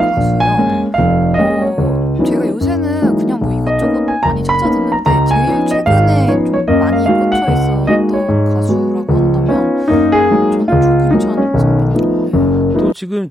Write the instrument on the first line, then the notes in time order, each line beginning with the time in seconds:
grand piano
0.00 F5
0.17 A#1
0.40 G#5
0.57 G#3 A#3 C#4
0.94 F5
0.98 F1 F2
1.34 G#3 D#5
1.38 A#3 C#4
1.62 C#5
1.78 C#2
2.19 E3 F#3 B3 C#4 D#4
2.61 F#2
3.02 E3 F#3 G#3 A#3 D#4
3.41 B1
3.67 D#5
3.81 A#3 B3 C#4 D#4
4.08 G#5
4.23 F#1 A#5
4.49 B5
4.64 A#3 B3 C#4 D#4
4.92 A#5
5.06 C#2 A#5
5.31 G#5
5.47 F3 B3 C#4 D#4
5.71 D#5
5.86 G#1 G#2 F5
6.27 F3 B3 C#4 D#4 C#5
6.54 C#5
6.68 F#2 A#3 D#5
6.93 F5
7.06 G#3 A#3 D#4 F#4 F5
7.32 F#5
7.48 C#2
7.87 G#3 A#3 D#4 F#4 D#5
8.13 C#5
8.29 G#2
8.68 G#3 B3 F#4
9.09 C#2 F3
9.49 B3 C#4 D#4 F4
9.88 F#2 A#3 D#4
10.12 G#4
10.31 F#3 G#3 A#3 D#4
10.68 F4
10.72 C#2
11.11 F#3 G#3 A#3 D#4
11.15 D#4
11.37 C#4
11.54 B1 D#3
11.94 F3 A3 B3 D#4
12.33 F#1 F#2
12.74 F3 A3 B3 D#4